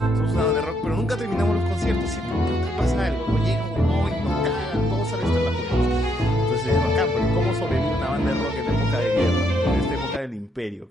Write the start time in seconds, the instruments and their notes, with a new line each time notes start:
Already playing: grand piano A1 A2 C3 A3 C4 E4, double bass A1, string section C4 A4, clarinet A4
0.33 double bass D2, grand piano D2 D3 F3 A3 F4, violin section A4
0.83 grand piano A1 A2 D3 F3 A3 F4, double bass A1
1.08 violin section G4
1.32 grand piano F2 C3 F3 A3 F4, double bass F2, violin section F4
1.82 double bass C2, grand piano C2 C3 F3 A3 F4
2.06 double bass D2
2.13 grand piano C#2
2.19 grand piano D2
2.25 grand piano D#2
2.31 double bass E2, grand piano E2 D3 E3 G#3 B3 E4, violin section F#4
2.67 violin section G#4
2.76 double bass B1, grand piano B1 B2 D3 G#3 B3, violin section F#4
2.80 grand piano E4
2.86 violin section E4
2.95 violin section F#4
3.04 violin section E4
3.27 double bass A1, grand piano A1 A2 D3 E3 A3 E4
3.70 violin section E4
3.75 grand piano E1 E2 D3 E3 A3 E4, double bass E1, violin section D4
4.01 double bass C2
4.06 grand piano B1, violin section E4
4.12 grand piano C2
4.18 grand piano C#2
4.24 grand piano D2 D3 A3 C4 F4, double bass D2, violin section A4
4.59 violin section G4
4.73 grand piano A1 A2 D3 A3 C4 F4, double bass A1, violin section A4
5.08 violin section A#4
5.22 double bass E2, grand piano E2 E3 G#3 B3 G#4, violin section B4
5.55 violin section A#4
5.70 grand piano B1 B2 E3 G#3 B3 G#4, double bass B1, violin section F#4
6.04 violin section G#4
6.19 grand piano A1 A2 C#3 E3 A3 E4, double bass A1, violin section A4
6.68 double bass E1, grand piano E1 E2 C#3 E3 A3 E4, clarinet C#5
6.80 clarinet D5
7.18 double bass A1, grand piano A1 A2 C#3 E3 A3 E4, clarinet E5
7.43 violin section F4
7.68 grand piano E1 E2 C#3 E3 A3 E4, double bass E1, violin section E4
7.94 double bass C2
8.00 grand piano B1, violin section F4
8.05 grand piano C2
8.12 grand piano C#2
8.18 grand piano D2 D3 F3 A3 E4, double bass D2, string section F3 D4 E4, violin section A#4
8.51 violin section A4
8.67 double bass A1, grand piano A1 A2 D3 F3 A3 E4, string section F3 D4 E4, violin section A#4
9.00 violin section C5
9.16 grand piano F2 C3 F3 A3 D4, double bass F2, string section A3 D4 F4, violin section D5
9.49 violin section C5
9.65 grand piano C2 C3 F3 A3 D4, double bass C2, string section A3 D4 F4, violin section A4
9.98 violin section A#4
10.14 grand piano A#2 C3 F3 A#3, string section A#3